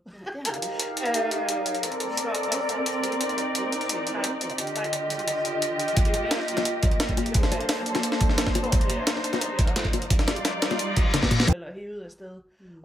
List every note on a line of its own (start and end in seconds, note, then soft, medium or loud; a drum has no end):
0.45 1.82 D#4 medium
0.45 1.82 G4 medium
0.45 4.55 A#4 medium
0.45 1.82 F5 medium
0.45 closed hi-hat medium
0.54 closed hi-hat soft
0.62 closed hi-hat medium
0.80 closed hi-hat medium
0.97 closed hi-hat medium
1.06 closed hi-hat soft
1.14 closed hi-hat medium
1.31 closed hi-hat medium
1.49 closed hi-hat medium
1.66 closed hi-hat medium
1.75 closed hi-hat soft
1.83 4.56 C4 medium
1.83 3.20 A4 medium
1.83 4.56 D5 medium
1.83 closed hi-hat medium
1.92 closed hi-hat soft
2.00 closed hi-hat medium
2.17 closed hi-hat medium
2.35 closed hi-hat medium
2.43 closed hi-hat soft
2.52 closed hi-hat medium
2.69 closed hi-hat medium
2.86 closed hi-hat medium
3.04 closed hi-hat medium
3.12 closed hi-hat soft
3.21 4.57 D#4 medium
3.21 closed hi-hat medium
3.29 closed hi-hat soft
3.38 closed hi-hat medium
3.55 closed hi-hat medium
3.72 closed hi-hat medium
3.81 closed hi-hat soft
3.89 closed hi-hat medium
4.07 closed hi-hat medium
4.24 closed hi-hat medium
4.41 closed hi-hat medium
4.50 closed hi-hat soft
4.58 5.95 D3 medium
4.58 7.32 F4 medium
4.58 7.32 G4 medium
4.58 7.32 D#5 medium
4.58 closed hi-hat medium
4.67 closed hi-hat soft
4.76 closed hi-hat medium
4.84 closed hi-hat soft
4.93 closed hi-hat medium
5.10 closed hi-hat medium
5.19 closed hi-hat soft
5.28 closed hi-hat medium
5.45 closed hi-hat medium
5.62 closed hi-hat medium
5.79 closed hi-hat medium
5.88 closed hi-hat soft
5.97 10.07 A#3 medium
5.97 kick loud
5.97 closed hi-hat medium
6.05 closed hi-hat soft
6.14 closed hi-hat medium
6.31 snare loud
6.31 closed hi-hat medium
6.40 snare soft
6.48 closed hi-hat medium
6.57 snare soft
6.57 closed hi-hat soft
6.57 high bongo soft
6.65 closed hi-hat medium
6.83 kick loud
6.83 closed hi-hat medium
6.91 closed hi-hat soft
7.00 snare loud
7.00 closed hi-hat medium
7.09 kick medium
7.09 closed hi-hat soft
7.17 closed hi-hat medium
7.17 high bongo soft
7.26 closed hi-hat soft
7.34 10.08 D4 medium
7.34 8.71 A4 medium
7.34 10.08 C5 medium
7.34 kick loud
7.34 closed hi-hat medium
7.43 snare soft
7.43 closed hi-hat soft
7.52 closed hi-hat medium
7.52 high bongo soft
7.60 closed hi-hat soft
7.69 snare loud
7.69 closed hi-hat medium
7.69 open hi-hat medium
7.86 closed hi-hat medium
7.95 snare medium
7.95 closed hi-hat soft
7.95 high bongo soft
8.03 closed hi-hat medium
8.12 snare medium
8.21 kick medium
8.21 closed hi-hat medium
8.29 snare soft
8.38 snare loud
8.38 closed hi-hat medium
8.47 kick medium
8.47 snare medium
8.55 closed hi-hat medium
8.55 high bongo soft
8.64 closed hi-hat soft
8.72 10.09 D#4 medium
8.72 kick loud
8.72 closed hi-hat medium
8.81 closed hi-hat soft
8.90 closed hi-hat medium
9.07 snare loud
9.07 closed hi-hat medium
9.16 snare soft
9.24 closed hi-hat medium
9.33 snare soft
9.33 closed hi-hat soft
9.33 high bongo soft
9.41 closed hi-hat medium
9.59 kick medium
9.59 closed hi-hat medium
9.67 closed hi-hat soft
9.76 snare loud
9.76 closed hi-hat loud
9.76 closed hi-hat medium
9.85 kick medium
9.85 closed hi-hat soft
9.93 closed hi-hat medium
9.93 high bongo soft
10.02 closed hi-hat soft
10.10 11.47 G3 medium
10.10 11.47 D#4 medium
10.10 11.47 F4 medium
10.10 11.47 D5 medium
10.10 kick loud
10.10 closed hi-hat medium
10.19 snare medium
10.19 closed hi-hat soft
10.27 snare loud
10.27 closed hi-hat medium
10.27 high bongo soft
10.36 closed hi-hat soft
10.45 snare medium
10.45 closed hi-hat medium
10.62 snare loud
10.62 closed hi-hat medium
10.71 snare soft
10.71 closed hi-hat soft
10.71 high bongo soft
10.79 closed hi-hat medium
10.79 reverse cymbal medium
10.96 kick loud
10.96 closed hi-hat medium
11.14 snare loud
11.14 closed hi-hat medium
11.14 high tom medium
11.23 kick medium
11.23 snare soft
11.23 snare medium
11.31 closed hi-hat medium
11.31 mid tom medium
11.31 high bongo soft
11.40 snare soft
11.40 snare medium
11.40 closed hi-hat soft
11.47 11.53 F2 loud
11.47 11.53 F3 loud
11.47 11.53 G3 medium
11.47 11.53 D#4 loud
11.47 11.53 D#4 medium
11.47 11.53 A#4 medium
11.47 11.53 A#4 loud
11.47 11.53 G5 loud
11.47 kick loud
11.47 closed hi-hat loud
11.47 closed hi-hat medium
11.47 crash loud
11.47 downlifter medium